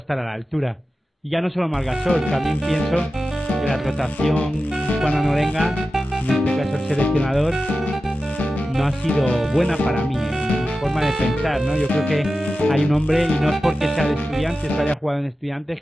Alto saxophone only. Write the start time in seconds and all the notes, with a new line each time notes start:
1.92 F#4
2.21 F#4
2.33 G4
2.45 G4
2.62 D4
2.98 A#3
3.14 C4
3.31 D4
4.71 F#4
5.00 F#4
5.12 G4
5.42 G4
5.60 F#4
5.77 F#4
5.94 G4
6.12 G4
6.30 D#4
6.47 C4
7.52 F#4
7.81 F#4
7.93 G4
8.05 G4
8.22 D4
8.57 A#3
8.75 C4
8.93 D4
10.14 D4
10.32 F#4
10.67 A4
10.85 G4
11.02 A4
11.37 A#4
11.54 C5
11.89 D#4
12.24 D#4
13.12 F#4
13.41 F#4
13.52 G4
13.63 G4
13.81 D4
14.15 A#3
14.33 C4
14.50 D4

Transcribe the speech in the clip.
estar a la altura. Y ya no solo Margasol, también pienso que la rotación Juana Norenga, en este caso el seleccionador, no ha sido buena para mí, en mi forma de pensar, ¿no? Yo creo que hay un hombre, y no es porque sea de estudiantes o haya jugado en estudiantes,